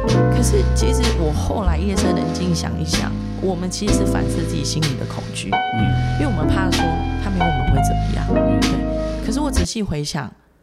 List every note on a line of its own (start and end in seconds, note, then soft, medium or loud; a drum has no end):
0.00 1.95 A3 medium
0.00 0.10 C5 medium
0.07 1.30 B1 medium
0.07 1.96 B3 medium
0.07 brush sweep soft
0.07 snare soft
0.11 1.99 D4 medium
0.11 2.01 F4 medium
0.17 0.74 B4 medium
0.81 1.98 A4 medium
1.03 brush sweep soft
1.03 snare soft
1.03 hi-hat pedal medium
1.34 1.63 F2 medium
1.66 1.95 D2 medium
1.94 2.88 E2 medium
1.94 3.86 G#3 medium
1.94 3.86 B3 soft
1.94 brush sweep soft
1.94 snare soft
2.01 3.90 D4 soft
2.01 3.91 F4 medium
2.93 3.84 G#1 medium
2.93 brush sweep soft
2.93 snare soft
2.93 hi-hat pedal soft
3.86 5.42 A1 medium
3.86 7.66 G3 soft
3.86 7.67 B3 soft
3.86 6.39 C4 soft
3.86 6.41 E4 medium
3.86 brush sweep soft
3.86 snare soft
4.82 brush sweep soft
4.82 snare soft
4.82 hi-hat pedal medium
5.47 muted upright bass stroke soft
5.52 6.71 F#5 medium
5.77 7.63 E1 medium
5.77 brush sweep soft
6.41 7.67 C4 soft
6.41 7.67 D4 soft
6.41 7.68 E4 medium
6.72 brush sweep soft
6.72 snare soft
6.72 hi-hat pedal soft
6.79 7.37 G5 medium
7.40 7.68 F#5 medium
7.67 9.52 G#1 medium
7.67 brush sweep soft
7.77 8.33 F5 medium
8.28 9.65 F#3 medium
8.28 9.65 A#3 medium
8.28 9.22 C4 soft
8.33 9.65 D#4 medium
8.33 9.54 D#5 medium
8.62 brush sweep soft
8.62 snare soft
8.62 hi-hat pedal medium
9.24 9.65 C4 soft
9.56 9.65 D#2 medium
9.56 brush sweep soft
9.56 snare soft